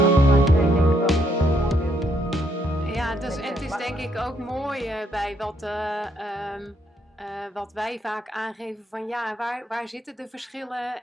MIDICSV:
0, 0, Header, 1, 5, 480
1, 0, Start_track
1, 0, Tempo, 618557
1, 366, Time_signature, 4, 2, 24, 8
1, 8026, End_track
2, 0, Start_track
2, 0, Title_t, "Analog synth pad"
2, 0, Program_c, 0, 89
2, 0, Note_on_c, 0, 68, 81
2, 0, Note_on_c, 0, 73, 76
2, 0, Note_on_c, 0, 77, 77
2, 0, Note_on_c, 0, 85, 91
2, 336, Note_off_c, 0, 77, 0
2, 348, Note_off_c, 0, 68, 0
2, 348, Note_off_c, 0, 73, 0
2, 348, Note_off_c, 0, 85, 0
2, 367, Note_on_c, 0, 77, 75
2, 368, Note_on_c, 0, 70, 83
2, 368, Note_on_c, 0, 75, 74
2, 368, Note_on_c, 0, 87, 88
2, 2268, Note_off_c, 0, 70, 0
2, 2268, Note_off_c, 0, 77, 0
2, 2286, Note_on_c, 0, 80, 75
2, 2287, Note_on_c, 0, 71, 82
2, 4187, Note_off_c, 0, 71, 0
2, 4187, Note_off_c, 0, 80, 0
2, 4207, Note_on_c, 0, 70, 82
2, 4207, Note_on_c, 0, 77, 73
2, 6096, Note_off_c, 0, 75, 0
2, 6096, Note_off_c, 0, 87, 0
2, 6107, Note_off_c, 0, 77, 0
2, 6108, Note_off_c, 0, 70, 0
2, 8026, End_track
3, 0, Start_track
3, 0, Title_t, "Analog polysynth"
3, 0, Program_c, 1, 90
3, 0, Note_on_c, 1, 53, 91
3, 0, Note_on_c, 1, 56, 84
3, 0, Note_on_c, 1, 61, 88
3, 0, Note_on_c, 1, 65, 85
3, 0, Note_on_c, 1, 68, 103
3, 338, Note_off_c, 1, 53, 0
3, 338, Note_off_c, 1, 56, 0
3, 338, Note_off_c, 1, 61, 0
3, 338, Note_off_c, 1, 65, 0
3, 338, Note_off_c, 1, 68, 0
3, 367, Note_on_c, 1, 53, 90
3, 367, Note_on_c, 1, 63, 82
3, 367, Note_on_c, 1, 65, 82
3, 368, Note_on_c, 1, 58, 82
3, 368, Note_on_c, 1, 70, 103
3, 1058, Note_off_c, 1, 53, 0
3, 1058, Note_off_c, 1, 58, 0
3, 1058, Note_off_c, 1, 63, 0
3, 1058, Note_off_c, 1, 65, 0
3, 1058, Note_off_c, 1, 70, 0
3, 1086, Note_on_c, 1, 53, 94
3, 1086, Note_on_c, 1, 58, 83
3, 1086, Note_on_c, 1, 65, 86
3, 1086, Note_on_c, 1, 70, 104
3, 1087, Note_on_c, 1, 63, 84
3, 2257, Note_off_c, 1, 53, 0
3, 2257, Note_off_c, 1, 65, 0
3, 2257, Note_off_c, 1, 70, 0
3, 2258, Note_off_c, 1, 58, 0
3, 2258, Note_off_c, 1, 63, 0
3, 2286, Note_on_c, 1, 59, 84
3, 2286, Note_on_c, 1, 63, 85
3, 2286, Note_on_c, 1, 68, 81
3, 2287, Note_on_c, 1, 56, 90
3, 2287, Note_on_c, 1, 71, 103
3, 2977, Note_off_c, 1, 63, 0
3, 2977, Note_off_c, 1, 68, 0
3, 2978, Note_off_c, 1, 56, 0
3, 2978, Note_off_c, 1, 59, 0
3, 2978, Note_off_c, 1, 71, 0
3, 3007, Note_on_c, 1, 63, 84
3, 3008, Note_on_c, 1, 56, 93
3, 3008, Note_on_c, 1, 59, 88
3, 3008, Note_on_c, 1, 68, 86
3, 3008, Note_on_c, 1, 71, 102
3, 4178, Note_off_c, 1, 56, 0
3, 4178, Note_off_c, 1, 59, 0
3, 4178, Note_off_c, 1, 63, 0
3, 4178, Note_off_c, 1, 68, 0
3, 4178, Note_off_c, 1, 71, 0
3, 4207, Note_on_c, 1, 53, 91
3, 4207, Note_on_c, 1, 58, 81
3, 4207, Note_on_c, 1, 63, 84
3, 4207, Note_on_c, 1, 65, 83
3, 4207, Note_on_c, 1, 70, 102
3, 4898, Note_off_c, 1, 53, 0
3, 4898, Note_off_c, 1, 58, 0
3, 4898, Note_off_c, 1, 63, 0
3, 4898, Note_off_c, 1, 65, 0
3, 4898, Note_off_c, 1, 70, 0
3, 4927, Note_on_c, 1, 53, 90
3, 4927, Note_on_c, 1, 58, 85
3, 4927, Note_on_c, 1, 63, 83
3, 4927, Note_on_c, 1, 65, 84
3, 4927, Note_on_c, 1, 70, 102
3, 6098, Note_off_c, 1, 53, 0
3, 6098, Note_off_c, 1, 58, 0
3, 6098, Note_off_c, 1, 63, 0
3, 6098, Note_off_c, 1, 65, 0
3, 6098, Note_off_c, 1, 70, 0
3, 8026, End_track
4, 0, Start_track
4, 0, Title_t, "Analog synth bass"
4, 0, Program_c, 2, 38
4, 127, Note_on_c, 2, 37, 92
4, 321, Note_off_c, 2, 37, 0
4, 368, Note_on_c, 2, 39, 96
4, 464, Note_off_c, 2, 39, 0
4, 487, Note_on_c, 2, 39, 95
4, 584, Note_off_c, 2, 39, 0
4, 607, Note_on_c, 2, 39, 100
4, 704, Note_off_c, 2, 39, 0
4, 847, Note_on_c, 2, 39, 83
4, 944, Note_off_c, 2, 39, 0
4, 1087, Note_on_c, 2, 39, 92
4, 1184, Note_off_c, 2, 39, 0
4, 1207, Note_on_c, 2, 27, 97
4, 1304, Note_off_c, 2, 27, 0
4, 1327, Note_on_c, 2, 39, 91
4, 1521, Note_off_c, 2, 39, 0
4, 1568, Note_on_c, 2, 27, 84
4, 1761, Note_off_c, 2, 27, 0
4, 1807, Note_on_c, 2, 39, 91
4, 1904, Note_off_c, 2, 39, 0
4, 2047, Note_on_c, 2, 39, 90
4, 2241, Note_off_c, 2, 39, 0
4, 2287, Note_on_c, 2, 32, 98
4, 2384, Note_off_c, 2, 32, 0
4, 2408, Note_on_c, 2, 32, 92
4, 2504, Note_off_c, 2, 32, 0
4, 2528, Note_on_c, 2, 32, 101
4, 2624, Note_off_c, 2, 32, 0
4, 2767, Note_on_c, 2, 32, 82
4, 2864, Note_off_c, 2, 32, 0
4, 3008, Note_on_c, 2, 32, 92
4, 3104, Note_off_c, 2, 32, 0
4, 3127, Note_on_c, 2, 44, 98
4, 3224, Note_off_c, 2, 44, 0
4, 3246, Note_on_c, 2, 32, 89
4, 3441, Note_off_c, 2, 32, 0
4, 3487, Note_on_c, 2, 44, 81
4, 3681, Note_off_c, 2, 44, 0
4, 3727, Note_on_c, 2, 32, 91
4, 3824, Note_off_c, 2, 32, 0
4, 3967, Note_on_c, 2, 32, 90
4, 4161, Note_off_c, 2, 32, 0
4, 4206, Note_on_c, 2, 39, 96
4, 4303, Note_off_c, 2, 39, 0
4, 4327, Note_on_c, 2, 39, 96
4, 4424, Note_off_c, 2, 39, 0
4, 4446, Note_on_c, 2, 39, 100
4, 4543, Note_off_c, 2, 39, 0
4, 4688, Note_on_c, 2, 39, 81
4, 4784, Note_off_c, 2, 39, 0
4, 4927, Note_on_c, 2, 39, 89
4, 5024, Note_off_c, 2, 39, 0
4, 5047, Note_on_c, 2, 27, 95
4, 5144, Note_off_c, 2, 27, 0
4, 5167, Note_on_c, 2, 39, 89
4, 5361, Note_off_c, 2, 39, 0
4, 5407, Note_on_c, 2, 27, 81
4, 5601, Note_off_c, 2, 27, 0
4, 5647, Note_on_c, 2, 39, 91
4, 5744, Note_off_c, 2, 39, 0
4, 5886, Note_on_c, 2, 39, 91
4, 6081, Note_off_c, 2, 39, 0
4, 8026, End_track
5, 0, Start_track
5, 0, Title_t, "Drums"
5, 367, Note_on_c, 9, 36, 108
5, 445, Note_off_c, 9, 36, 0
5, 846, Note_on_c, 9, 38, 115
5, 924, Note_off_c, 9, 38, 0
5, 1327, Note_on_c, 9, 36, 111
5, 1405, Note_off_c, 9, 36, 0
5, 1567, Note_on_c, 9, 36, 57
5, 1645, Note_off_c, 9, 36, 0
5, 1807, Note_on_c, 9, 38, 108
5, 1884, Note_off_c, 9, 38, 0
5, 2287, Note_on_c, 9, 36, 107
5, 2365, Note_off_c, 9, 36, 0
5, 2766, Note_on_c, 9, 38, 111
5, 2844, Note_off_c, 9, 38, 0
5, 3247, Note_on_c, 9, 36, 112
5, 3324, Note_off_c, 9, 36, 0
5, 3487, Note_on_c, 9, 36, 55
5, 3564, Note_off_c, 9, 36, 0
5, 3727, Note_on_c, 9, 38, 107
5, 3804, Note_off_c, 9, 38, 0
5, 4206, Note_on_c, 9, 36, 108
5, 4284, Note_off_c, 9, 36, 0
5, 4686, Note_on_c, 9, 38, 111
5, 4763, Note_off_c, 9, 38, 0
5, 5166, Note_on_c, 9, 36, 109
5, 5244, Note_off_c, 9, 36, 0
5, 5407, Note_on_c, 9, 36, 55
5, 5484, Note_off_c, 9, 36, 0
5, 5647, Note_on_c, 9, 38, 107
5, 5724, Note_off_c, 9, 38, 0
5, 8026, End_track
0, 0, End_of_file